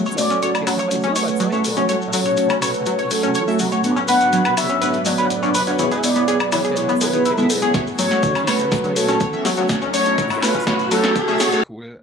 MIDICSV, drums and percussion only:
0, 0, Header, 1, 2, 480
1, 0, Start_track
1, 0, Key_signature, 3, "minor"
1, 0, Tempo, 487805
1, 1859, Time_signature, 4, 2, 24, 8
1, 11450, End_track
2, 0, Start_track
2, 0, Title_t, "Drums"
2, 56, Note_on_c, 9, 70, 28
2, 155, Note_off_c, 9, 70, 0
2, 176, Note_on_c, 9, 70, 88
2, 177, Note_on_c, 9, 46, 99
2, 274, Note_off_c, 9, 70, 0
2, 276, Note_off_c, 9, 46, 0
2, 299, Note_on_c, 9, 42, 51
2, 305, Note_on_c, 9, 70, 36
2, 397, Note_off_c, 9, 42, 0
2, 403, Note_off_c, 9, 70, 0
2, 417, Note_on_c, 9, 70, 50
2, 418, Note_on_c, 9, 42, 78
2, 516, Note_off_c, 9, 70, 0
2, 517, Note_off_c, 9, 42, 0
2, 539, Note_on_c, 9, 42, 34
2, 539, Note_on_c, 9, 70, 27
2, 539, Note_on_c, 9, 76, 70
2, 637, Note_off_c, 9, 70, 0
2, 638, Note_off_c, 9, 42, 0
2, 638, Note_off_c, 9, 76, 0
2, 658, Note_on_c, 9, 46, 97
2, 658, Note_on_c, 9, 76, 53
2, 662, Note_on_c, 9, 70, 77
2, 756, Note_off_c, 9, 46, 0
2, 756, Note_off_c, 9, 76, 0
2, 760, Note_off_c, 9, 70, 0
2, 778, Note_on_c, 9, 70, 38
2, 779, Note_on_c, 9, 42, 51
2, 877, Note_off_c, 9, 70, 0
2, 878, Note_off_c, 9, 42, 0
2, 895, Note_on_c, 9, 70, 49
2, 898, Note_on_c, 9, 42, 81
2, 993, Note_off_c, 9, 70, 0
2, 996, Note_off_c, 9, 42, 0
2, 1017, Note_on_c, 9, 70, 23
2, 1020, Note_on_c, 9, 42, 36
2, 1115, Note_off_c, 9, 70, 0
2, 1118, Note_off_c, 9, 42, 0
2, 1138, Note_on_c, 9, 46, 96
2, 1139, Note_on_c, 9, 70, 91
2, 1237, Note_off_c, 9, 46, 0
2, 1237, Note_off_c, 9, 70, 0
2, 1260, Note_on_c, 9, 42, 52
2, 1260, Note_on_c, 9, 70, 38
2, 1358, Note_off_c, 9, 42, 0
2, 1359, Note_off_c, 9, 70, 0
2, 1377, Note_on_c, 9, 70, 45
2, 1378, Note_on_c, 9, 42, 76
2, 1475, Note_off_c, 9, 70, 0
2, 1476, Note_off_c, 9, 42, 0
2, 1498, Note_on_c, 9, 70, 26
2, 1597, Note_off_c, 9, 70, 0
2, 1616, Note_on_c, 9, 70, 85
2, 1618, Note_on_c, 9, 46, 94
2, 1715, Note_off_c, 9, 70, 0
2, 1716, Note_off_c, 9, 46, 0
2, 1739, Note_on_c, 9, 70, 35
2, 1740, Note_on_c, 9, 42, 52
2, 1837, Note_off_c, 9, 70, 0
2, 1838, Note_off_c, 9, 42, 0
2, 1859, Note_on_c, 9, 42, 76
2, 1859, Note_on_c, 9, 70, 52
2, 1957, Note_off_c, 9, 42, 0
2, 1957, Note_off_c, 9, 70, 0
2, 1983, Note_on_c, 9, 70, 27
2, 2081, Note_off_c, 9, 70, 0
2, 2094, Note_on_c, 9, 70, 89
2, 2098, Note_on_c, 9, 46, 101
2, 2192, Note_off_c, 9, 70, 0
2, 2197, Note_off_c, 9, 46, 0
2, 2216, Note_on_c, 9, 70, 35
2, 2220, Note_on_c, 9, 42, 50
2, 2314, Note_off_c, 9, 70, 0
2, 2318, Note_off_c, 9, 42, 0
2, 2329, Note_on_c, 9, 70, 48
2, 2338, Note_on_c, 9, 42, 76
2, 2427, Note_off_c, 9, 70, 0
2, 2437, Note_off_c, 9, 42, 0
2, 2454, Note_on_c, 9, 70, 27
2, 2460, Note_on_c, 9, 42, 35
2, 2460, Note_on_c, 9, 76, 70
2, 2552, Note_off_c, 9, 70, 0
2, 2558, Note_off_c, 9, 42, 0
2, 2558, Note_off_c, 9, 76, 0
2, 2578, Note_on_c, 9, 46, 102
2, 2578, Note_on_c, 9, 76, 53
2, 2580, Note_on_c, 9, 70, 88
2, 2677, Note_off_c, 9, 46, 0
2, 2677, Note_off_c, 9, 76, 0
2, 2678, Note_off_c, 9, 70, 0
2, 2700, Note_on_c, 9, 42, 51
2, 2701, Note_on_c, 9, 70, 38
2, 2798, Note_off_c, 9, 42, 0
2, 2799, Note_off_c, 9, 70, 0
2, 2811, Note_on_c, 9, 70, 49
2, 2819, Note_on_c, 9, 42, 77
2, 2910, Note_off_c, 9, 70, 0
2, 2917, Note_off_c, 9, 42, 0
2, 2939, Note_on_c, 9, 70, 23
2, 2940, Note_on_c, 9, 42, 34
2, 3038, Note_off_c, 9, 42, 0
2, 3038, Note_off_c, 9, 70, 0
2, 3058, Note_on_c, 9, 70, 89
2, 3059, Note_on_c, 9, 46, 105
2, 3156, Note_off_c, 9, 70, 0
2, 3157, Note_off_c, 9, 46, 0
2, 3180, Note_on_c, 9, 42, 51
2, 3184, Note_on_c, 9, 70, 40
2, 3279, Note_off_c, 9, 42, 0
2, 3283, Note_off_c, 9, 70, 0
2, 3290, Note_on_c, 9, 70, 52
2, 3299, Note_on_c, 9, 42, 78
2, 3388, Note_off_c, 9, 70, 0
2, 3397, Note_off_c, 9, 42, 0
2, 3422, Note_on_c, 9, 70, 28
2, 3520, Note_off_c, 9, 70, 0
2, 3534, Note_on_c, 9, 70, 89
2, 3539, Note_on_c, 9, 46, 103
2, 3632, Note_off_c, 9, 70, 0
2, 3637, Note_off_c, 9, 46, 0
2, 3659, Note_on_c, 9, 70, 41
2, 3660, Note_on_c, 9, 42, 51
2, 3757, Note_off_c, 9, 70, 0
2, 3759, Note_off_c, 9, 42, 0
2, 3777, Note_on_c, 9, 70, 49
2, 3779, Note_on_c, 9, 42, 75
2, 3875, Note_off_c, 9, 70, 0
2, 3878, Note_off_c, 9, 42, 0
2, 3901, Note_on_c, 9, 70, 29
2, 4000, Note_off_c, 9, 70, 0
2, 4013, Note_on_c, 9, 70, 99
2, 4019, Note_on_c, 9, 46, 107
2, 4111, Note_off_c, 9, 70, 0
2, 4117, Note_off_c, 9, 46, 0
2, 4140, Note_on_c, 9, 42, 47
2, 4141, Note_on_c, 9, 70, 42
2, 4239, Note_off_c, 9, 42, 0
2, 4240, Note_off_c, 9, 70, 0
2, 4258, Note_on_c, 9, 70, 57
2, 4259, Note_on_c, 9, 42, 73
2, 4356, Note_off_c, 9, 70, 0
2, 4357, Note_off_c, 9, 42, 0
2, 4378, Note_on_c, 9, 70, 26
2, 4380, Note_on_c, 9, 42, 33
2, 4380, Note_on_c, 9, 76, 72
2, 4476, Note_off_c, 9, 70, 0
2, 4479, Note_off_c, 9, 42, 0
2, 4479, Note_off_c, 9, 76, 0
2, 4499, Note_on_c, 9, 46, 103
2, 4499, Note_on_c, 9, 76, 58
2, 4501, Note_on_c, 9, 70, 95
2, 4598, Note_off_c, 9, 46, 0
2, 4598, Note_off_c, 9, 76, 0
2, 4600, Note_off_c, 9, 70, 0
2, 4617, Note_on_c, 9, 70, 39
2, 4621, Note_on_c, 9, 42, 50
2, 4715, Note_off_c, 9, 70, 0
2, 4719, Note_off_c, 9, 42, 0
2, 4739, Note_on_c, 9, 42, 75
2, 4747, Note_on_c, 9, 70, 51
2, 4837, Note_off_c, 9, 42, 0
2, 4846, Note_off_c, 9, 70, 0
2, 4851, Note_on_c, 9, 70, 24
2, 4860, Note_on_c, 9, 42, 33
2, 4949, Note_off_c, 9, 70, 0
2, 4959, Note_off_c, 9, 42, 0
2, 4971, Note_on_c, 9, 70, 90
2, 4979, Note_on_c, 9, 46, 100
2, 5069, Note_off_c, 9, 70, 0
2, 5077, Note_off_c, 9, 46, 0
2, 5096, Note_on_c, 9, 70, 39
2, 5100, Note_on_c, 9, 42, 50
2, 5195, Note_off_c, 9, 70, 0
2, 5199, Note_off_c, 9, 42, 0
2, 5219, Note_on_c, 9, 42, 75
2, 5222, Note_on_c, 9, 70, 49
2, 5317, Note_off_c, 9, 42, 0
2, 5321, Note_off_c, 9, 70, 0
2, 5341, Note_on_c, 9, 70, 28
2, 5440, Note_off_c, 9, 70, 0
2, 5455, Note_on_c, 9, 70, 85
2, 5458, Note_on_c, 9, 46, 108
2, 5553, Note_off_c, 9, 70, 0
2, 5557, Note_off_c, 9, 46, 0
2, 5580, Note_on_c, 9, 42, 48
2, 5583, Note_on_c, 9, 70, 36
2, 5678, Note_off_c, 9, 42, 0
2, 5682, Note_off_c, 9, 70, 0
2, 5695, Note_on_c, 9, 70, 55
2, 5699, Note_on_c, 9, 42, 71
2, 5793, Note_off_c, 9, 70, 0
2, 5797, Note_off_c, 9, 42, 0
2, 5820, Note_on_c, 9, 42, 33
2, 5821, Note_on_c, 9, 70, 29
2, 5918, Note_off_c, 9, 42, 0
2, 5920, Note_off_c, 9, 70, 0
2, 5939, Note_on_c, 9, 46, 105
2, 5939, Note_on_c, 9, 70, 97
2, 6037, Note_off_c, 9, 46, 0
2, 6037, Note_off_c, 9, 70, 0
2, 6054, Note_on_c, 9, 70, 40
2, 6061, Note_on_c, 9, 42, 50
2, 6152, Note_off_c, 9, 70, 0
2, 6159, Note_off_c, 9, 42, 0
2, 6179, Note_on_c, 9, 42, 75
2, 6180, Note_on_c, 9, 70, 50
2, 6277, Note_off_c, 9, 42, 0
2, 6278, Note_off_c, 9, 70, 0
2, 6294, Note_on_c, 9, 70, 26
2, 6300, Note_on_c, 9, 42, 33
2, 6300, Note_on_c, 9, 76, 78
2, 6393, Note_off_c, 9, 70, 0
2, 6399, Note_off_c, 9, 42, 0
2, 6399, Note_off_c, 9, 76, 0
2, 6416, Note_on_c, 9, 70, 99
2, 6419, Note_on_c, 9, 46, 107
2, 6419, Note_on_c, 9, 76, 60
2, 6514, Note_off_c, 9, 70, 0
2, 6517, Note_off_c, 9, 46, 0
2, 6517, Note_off_c, 9, 76, 0
2, 6539, Note_on_c, 9, 70, 37
2, 6540, Note_on_c, 9, 42, 48
2, 6637, Note_off_c, 9, 70, 0
2, 6639, Note_off_c, 9, 42, 0
2, 6654, Note_on_c, 9, 70, 56
2, 6659, Note_on_c, 9, 42, 74
2, 6752, Note_off_c, 9, 70, 0
2, 6758, Note_off_c, 9, 42, 0
2, 6779, Note_on_c, 9, 70, 23
2, 6780, Note_on_c, 9, 42, 33
2, 6877, Note_off_c, 9, 70, 0
2, 6879, Note_off_c, 9, 42, 0
2, 6895, Note_on_c, 9, 70, 90
2, 6899, Note_on_c, 9, 46, 107
2, 6994, Note_off_c, 9, 70, 0
2, 6997, Note_off_c, 9, 46, 0
2, 7020, Note_on_c, 9, 42, 48
2, 7024, Note_on_c, 9, 70, 41
2, 7118, Note_off_c, 9, 42, 0
2, 7123, Note_off_c, 9, 70, 0
2, 7137, Note_on_c, 9, 70, 49
2, 7139, Note_on_c, 9, 42, 76
2, 7235, Note_off_c, 9, 70, 0
2, 7237, Note_off_c, 9, 42, 0
2, 7258, Note_on_c, 9, 70, 27
2, 7357, Note_off_c, 9, 70, 0
2, 7377, Note_on_c, 9, 70, 84
2, 7378, Note_on_c, 9, 46, 107
2, 7475, Note_off_c, 9, 70, 0
2, 7477, Note_off_c, 9, 46, 0
2, 7497, Note_on_c, 9, 70, 41
2, 7500, Note_on_c, 9, 42, 47
2, 7595, Note_off_c, 9, 70, 0
2, 7598, Note_off_c, 9, 42, 0
2, 7618, Note_on_c, 9, 70, 56
2, 7619, Note_on_c, 9, 36, 112
2, 7619, Note_on_c, 9, 38, 46
2, 7619, Note_on_c, 9, 42, 74
2, 7717, Note_off_c, 9, 36, 0
2, 7717, Note_off_c, 9, 38, 0
2, 7717, Note_off_c, 9, 42, 0
2, 7717, Note_off_c, 9, 70, 0
2, 7743, Note_on_c, 9, 70, 26
2, 7842, Note_off_c, 9, 70, 0
2, 7858, Note_on_c, 9, 70, 92
2, 7859, Note_on_c, 9, 46, 104
2, 7957, Note_off_c, 9, 46, 0
2, 7957, Note_off_c, 9, 70, 0
2, 7980, Note_on_c, 9, 38, 43
2, 7980, Note_on_c, 9, 42, 48
2, 7981, Note_on_c, 9, 70, 38
2, 8078, Note_off_c, 9, 38, 0
2, 8078, Note_off_c, 9, 42, 0
2, 8079, Note_off_c, 9, 70, 0
2, 8097, Note_on_c, 9, 70, 51
2, 8098, Note_on_c, 9, 42, 73
2, 8099, Note_on_c, 9, 36, 115
2, 8196, Note_off_c, 9, 70, 0
2, 8197, Note_off_c, 9, 36, 0
2, 8197, Note_off_c, 9, 42, 0
2, 8219, Note_on_c, 9, 42, 35
2, 8219, Note_on_c, 9, 76, 79
2, 8220, Note_on_c, 9, 70, 24
2, 8318, Note_off_c, 9, 42, 0
2, 8318, Note_off_c, 9, 76, 0
2, 8319, Note_off_c, 9, 70, 0
2, 8338, Note_on_c, 9, 38, 50
2, 8338, Note_on_c, 9, 46, 106
2, 8338, Note_on_c, 9, 76, 63
2, 8340, Note_on_c, 9, 70, 83
2, 8437, Note_off_c, 9, 38, 0
2, 8437, Note_off_c, 9, 46, 0
2, 8437, Note_off_c, 9, 76, 0
2, 8438, Note_off_c, 9, 70, 0
2, 8458, Note_on_c, 9, 70, 37
2, 8460, Note_on_c, 9, 42, 48
2, 8557, Note_off_c, 9, 70, 0
2, 8558, Note_off_c, 9, 42, 0
2, 8576, Note_on_c, 9, 70, 54
2, 8578, Note_on_c, 9, 36, 115
2, 8578, Note_on_c, 9, 38, 52
2, 8578, Note_on_c, 9, 42, 77
2, 8674, Note_off_c, 9, 70, 0
2, 8677, Note_off_c, 9, 36, 0
2, 8677, Note_off_c, 9, 38, 0
2, 8677, Note_off_c, 9, 42, 0
2, 8697, Note_on_c, 9, 70, 25
2, 8700, Note_on_c, 9, 42, 34
2, 8796, Note_off_c, 9, 70, 0
2, 8798, Note_off_c, 9, 42, 0
2, 8818, Note_on_c, 9, 46, 104
2, 8821, Note_on_c, 9, 70, 90
2, 8917, Note_off_c, 9, 46, 0
2, 8919, Note_off_c, 9, 70, 0
2, 8937, Note_on_c, 9, 70, 38
2, 8940, Note_on_c, 9, 42, 52
2, 9036, Note_off_c, 9, 70, 0
2, 9039, Note_off_c, 9, 42, 0
2, 9055, Note_on_c, 9, 70, 56
2, 9058, Note_on_c, 9, 36, 118
2, 9059, Note_on_c, 9, 42, 77
2, 9153, Note_off_c, 9, 70, 0
2, 9157, Note_off_c, 9, 36, 0
2, 9157, Note_off_c, 9, 42, 0
2, 9181, Note_on_c, 9, 70, 25
2, 9279, Note_off_c, 9, 70, 0
2, 9299, Note_on_c, 9, 38, 54
2, 9299, Note_on_c, 9, 46, 101
2, 9304, Note_on_c, 9, 70, 98
2, 9397, Note_off_c, 9, 38, 0
2, 9397, Note_off_c, 9, 46, 0
2, 9403, Note_off_c, 9, 70, 0
2, 9417, Note_on_c, 9, 70, 39
2, 9419, Note_on_c, 9, 42, 49
2, 9515, Note_off_c, 9, 70, 0
2, 9518, Note_off_c, 9, 42, 0
2, 9536, Note_on_c, 9, 70, 49
2, 9538, Note_on_c, 9, 36, 116
2, 9538, Note_on_c, 9, 38, 58
2, 9538, Note_on_c, 9, 42, 78
2, 9634, Note_off_c, 9, 70, 0
2, 9637, Note_off_c, 9, 36, 0
2, 9637, Note_off_c, 9, 38, 0
2, 9637, Note_off_c, 9, 42, 0
2, 9659, Note_on_c, 9, 70, 26
2, 9757, Note_off_c, 9, 70, 0
2, 9778, Note_on_c, 9, 46, 99
2, 9780, Note_on_c, 9, 70, 91
2, 9876, Note_off_c, 9, 46, 0
2, 9878, Note_off_c, 9, 70, 0
2, 9894, Note_on_c, 9, 70, 39
2, 9899, Note_on_c, 9, 42, 50
2, 9992, Note_off_c, 9, 70, 0
2, 9998, Note_off_c, 9, 42, 0
2, 10018, Note_on_c, 9, 36, 109
2, 10018, Note_on_c, 9, 42, 78
2, 10022, Note_on_c, 9, 70, 55
2, 10116, Note_off_c, 9, 42, 0
2, 10117, Note_off_c, 9, 36, 0
2, 10120, Note_off_c, 9, 70, 0
2, 10139, Note_on_c, 9, 42, 35
2, 10139, Note_on_c, 9, 76, 80
2, 10142, Note_on_c, 9, 70, 26
2, 10237, Note_off_c, 9, 42, 0
2, 10237, Note_off_c, 9, 76, 0
2, 10241, Note_off_c, 9, 70, 0
2, 10258, Note_on_c, 9, 38, 62
2, 10258, Note_on_c, 9, 46, 99
2, 10258, Note_on_c, 9, 76, 61
2, 10268, Note_on_c, 9, 70, 92
2, 10356, Note_off_c, 9, 38, 0
2, 10356, Note_off_c, 9, 46, 0
2, 10356, Note_off_c, 9, 76, 0
2, 10366, Note_off_c, 9, 70, 0
2, 10376, Note_on_c, 9, 70, 38
2, 10379, Note_on_c, 9, 36, 59
2, 10379, Note_on_c, 9, 42, 50
2, 10474, Note_off_c, 9, 70, 0
2, 10477, Note_off_c, 9, 42, 0
2, 10478, Note_off_c, 9, 36, 0
2, 10498, Note_on_c, 9, 36, 114
2, 10498, Note_on_c, 9, 38, 67
2, 10498, Note_on_c, 9, 42, 82
2, 10500, Note_on_c, 9, 70, 50
2, 10596, Note_off_c, 9, 36, 0
2, 10596, Note_off_c, 9, 38, 0
2, 10596, Note_off_c, 9, 42, 0
2, 10598, Note_off_c, 9, 70, 0
2, 10619, Note_on_c, 9, 42, 35
2, 10619, Note_on_c, 9, 70, 25
2, 10718, Note_off_c, 9, 42, 0
2, 10718, Note_off_c, 9, 70, 0
2, 10738, Note_on_c, 9, 46, 99
2, 10738, Note_on_c, 9, 70, 84
2, 10836, Note_off_c, 9, 70, 0
2, 10837, Note_off_c, 9, 46, 0
2, 10859, Note_on_c, 9, 38, 61
2, 10859, Note_on_c, 9, 42, 51
2, 10860, Note_on_c, 9, 70, 34
2, 10958, Note_off_c, 9, 38, 0
2, 10958, Note_off_c, 9, 42, 0
2, 10959, Note_off_c, 9, 70, 0
2, 10978, Note_on_c, 9, 36, 116
2, 10978, Note_on_c, 9, 42, 78
2, 10979, Note_on_c, 9, 70, 54
2, 11076, Note_off_c, 9, 36, 0
2, 11076, Note_off_c, 9, 42, 0
2, 11077, Note_off_c, 9, 70, 0
2, 11098, Note_on_c, 9, 70, 26
2, 11196, Note_off_c, 9, 70, 0
2, 11218, Note_on_c, 9, 38, 70
2, 11218, Note_on_c, 9, 46, 100
2, 11218, Note_on_c, 9, 70, 89
2, 11316, Note_off_c, 9, 38, 0
2, 11316, Note_off_c, 9, 46, 0
2, 11317, Note_off_c, 9, 70, 0
2, 11340, Note_on_c, 9, 42, 50
2, 11348, Note_on_c, 9, 70, 34
2, 11438, Note_off_c, 9, 42, 0
2, 11446, Note_off_c, 9, 70, 0
2, 11450, End_track
0, 0, End_of_file